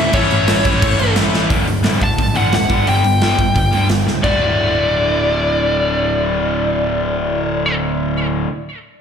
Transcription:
Already playing: distorted electric guitar A2 E3 A3 C#4 E4 A4, overdriven electric guitar A3, lead electric guitar E5
0.00 overdriven electric guitar A2 E3
0.13 picked electric bass A1, distorted electric guitar A2 E3 A3 C#4 E4 A4, overdriven electric guitar A2 E3, lead electric guitar C#5, kick, crash
0.18 overdriven electric guitar A3
0.31 picked electric bass A1, crash
0.48 picked electric bass A1, snare, crash
0.65 picked electric bass A1, distorted electric guitar A2 E3 A3 C#4 E4 A4, kick, crash
0.82 picked electric bass A1, kick, crash
0.99 picked electric bass A1, distorted electric guitar A2 E3 A3 C#4 E4 A4, crash
1.16 picked electric bass A1, distorted electric guitar A2 E3 A3 C#4 E4 A4, snare, crash
1.34 picked electric bass A1, overdriven electric guitar A2 E3 A3, snare
1.50 picked electric bass D1, distorted electric guitar D2 A2 D3, kick, open hi-hat
1.68 picked electric bass D1, distorted electric guitar D2 A2, open hi-hat
1.84 picked electric bass D1, distorted electric guitar D2 A2 D3, snare, open hi-hat
2.01 picked electric bass D1, distorted electric guitar D2 A2, lead electric guitar A5, kick, open hi-hat
2.18 picked electric bass D1, distorted electric guitar D2 A2, kick, open hi-hat
2.34 picked electric bass A1, distorted electric guitar D2 A2 D3, lead electric guitar F#5, open hi-hat
2.52 picked electric bass D1, distorted electric guitar D2 A2, lead electric guitar F#5, snare, open hi-hat
2.70 picked electric bass G1, distorted electric guitar G2 D3 G3, kick, open hi-hat
2.86 picked electric bass G1, distorted electric guitar G2 D3 G3, lead electric guitar G5, open hi-hat
3.04 picked electric bass G1, distorted electric guitar G2 D3, open hi-hat
3.21 picked electric bass G1, distorted electric guitar G2 D3 G3, snare, open hi-hat
3.38 picked electric bass G1, distorted electric guitar G2 D3, kick, open hi-hat
3.55 picked electric bass G1, distorted electric guitar G2 D3, kick, open hi-hat
3.73 picked electric bass D2, distorted electric guitar G2 D3 G3, open hi-hat
3.89 picked electric bass G1, distorted electric guitar G2 D3, snare, open hi-hat
4.07 picked electric bass C#2, distorted electric guitar G2 D3, snare
4.22 picked electric bass D1, distorted electric guitar D2 A2 D3 A3, lead electric guitar D5, kick, floor tom, china
4.26 distorted electric guitar F#4

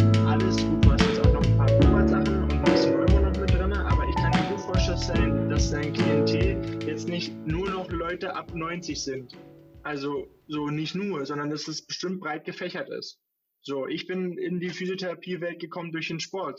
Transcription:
Already playing: upright bass G#1, felt piano A2 E3 A3 B3 C#4 E4 G#4
0.00 closed hi-hat
0.14 closed hi-hat
0.40 closed hi-hat
0.58 closed hi-hat
0.83 upright bass F#1, kick, closed hi-hat
0.99 felt piano A4, snare, clap, closed hi-hat
1.24 felt piano B4, kick
1.41 upright bass A1, closed hi-hat
1.67 felt piano C#5, closed hi-hat
1.80 upright bass D2, felt piano D3 C#4 E4 F#4, kick, closed hi-hat
1.85 felt piano G#4
2.26 closed hi-hat
2.50 closed hi-hat
2.63 felt piano C#4 D4 E4 F#4, snare, closed hi-hat
2.68 felt piano A#4, clap
2.75 felt piano B4
3.08 upright bass C#2, kick, closed hi-hat
3.34 closed hi-hat
3.48 kick, closed hi-hat
3.74 closed hi-hat
3.90 felt piano B5, kick, closed hi-hat
4.16 upright bass B1, felt piano A5, closed hi-hat
4.31 felt piano F#5, snare, clap, closed hi-hat
4.74 upright bass E1, felt piano E5, kick, closed hi-hat
5.02 closed hi-hat
5.14 felt piano A2 E3 C#4, kick, closed hi-hat
5.18 felt piano G#4
5.56 kick, closed hi-hat
5.83 closed hi-hat
5.98 felt piano A2 E3 C#4, snare, clap, closed hi-hat
6.02 felt piano G#4
6.09 felt piano A4
6.41 kick, closed hi-hat
6.67 closed hi-hat
6.81 closed hi-hat
7.07 closed hi-hat
7.25 closed hi-hat
7.50 kick, closed hi-hat
7.66 snare, clap, closed hi-hat
7.91 kick
8.10 closed hi-hat
8.35 closed hi-hat
8.48 felt piano D3 C#4 E4 F#4, kick, closed hi-hat
8.53 felt piano G#4
8.75 closed hi-hat
8.90 kick, closed hi-hat
9.17 closed hi-hat
9.32 felt piano D3 C#4 E4 F#4, snare, clap, closed hi-hat
9.37 felt piano B4
9.59 closed hi-hat
9.74 kick, closed hi-hat
10.01 closed hi-hat
10.15 kick, closed hi-hat
10.41 closed hi-hat
10.57 felt piano G#5, kick, closed hi-hat
10.84 felt piano F#5, closed hi-hat
10.99 felt piano E5, snare, clap, closed hi-hat
11.26 felt piano D5, closed hi-hat
11.43 snare, closed hi-hat
11.68 closed hi-hat

